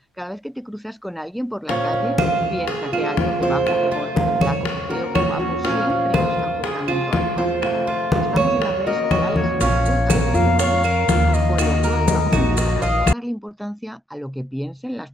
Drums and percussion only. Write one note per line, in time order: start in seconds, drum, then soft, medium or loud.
1.69 high bongo medium
1.69 high conga soft
1.94 high conga soft
2.18 high bongo medium
2.18 high conga medium
2.18 claves medium
2.43 high conga soft
2.68 high bongo medium
2.68 high conga soft
2.93 high conga soft
2.93 claves medium
3.17 high bongo medium
3.17 low bongo medium
3.17 high conga medium
3.67 high bongo medium
3.67 high conga soft
3.67 claves medium
3.92 high bongo soft
3.92 high conga soft
4.16 high bongo medium
4.16 high conga medium
4.41 high bongo soft
4.41 high conga medium
4.41 claves medium
4.65 high bongo medium
4.65 high conga soft
4.90 high bongo soft
4.90 high conga soft
5.15 high bongo medium
5.15 low bongo medium
5.15 high conga medium
5.15 claves medium
5.65 high bongo medium
5.65 high conga soft
5.90 high conga soft
6.14 high bongo medium
6.14 high conga medium
6.14 claves medium
6.39 high conga soft
6.63 high bongo medium
6.63 high conga soft
6.88 high conga soft
6.88 claves medium
7.13 high bongo medium
7.13 low bongo medium
7.13 high conga medium
7.62 high bongo medium
7.62 high conga soft
7.62 claves medium
7.88 high bongo soft
7.88 high conga soft
8.12 high bongo medium
8.12 high conga medium
8.36 high bongo soft
8.36 high conga medium
8.36 claves medium
8.61 high bongo medium
8.61 high conga soft
8.87 high bongo soft
8.87 high conga soft
9.11 high bongo medium
9.11 low bongo medium
9.11 high conga medium
9.11 claves medium
9.36 high conga medium
9.61 high bongo medium
9.61 high conga soft
9.61 maracas medium
9.86 high conga soft
9.86 maracas soft
10.10 high bongo medium
10.10 high conga medium
10.10 claves medium
10.10 maracas medium
10.34 high conga soft
10.34 maracas soft
10.59 high bongo medium
10.59 high conga soft
10.59 maracas medium
10.84 high conga soft
10.84 claves medium
10.84 maracas soft
11.09 high bongo medium
11.09 low bongo medium
11.09 high conga medium
11.09 maracas medium
11.34 maracas soft
11.58 high bongo medium
11.58 high conga soft
11.58 claves medium
11.58 maracas medium
11.83 high bongo soft
11.83 high conga soft
11.83 maracas soft
12.08 high bongo medium
12.08 high conga medium
12.08 maracas medium
12.33 high bongo soft
12.33 high conga medium
12.33 claves medium
12.33 maracas soft
12.57 high bongo medium
12.57 high conga soft
12.57 maracas medium
12.82 high bongo soft
12.82 high conga soft
12.82 maracas soft
13.07 high bongo medium
13.07 low bongo medium
13.07 high conga medium
13.07 claves medium
13.07 maracas medium